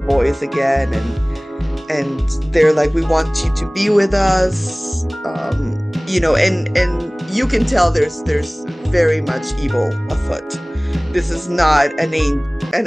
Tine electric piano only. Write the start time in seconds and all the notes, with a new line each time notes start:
Already playing: C#4 E4 G#4
0.08 C#4 E4
0.13 G#4
1.36 C#4 E4 G#4
3.02 C#4 E4 G#4
3.42 B3 D#4
3.48 G#4
4.67 B3 D#4
4.72 G#4
6.36 B3 D#4 G#4
6.75 B3 D#4
6.81 G#4
8.01 B3 D#4 G#4
8.83 B3 D#4
8.88 G#4
10.08 C#4 E4
10.14 G#4
11.34 C#4 E4
11.39 G#4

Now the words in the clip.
boys again and and they're like we want you to be with us um you know and and you can tell there's there's very much evil afoot this is not an an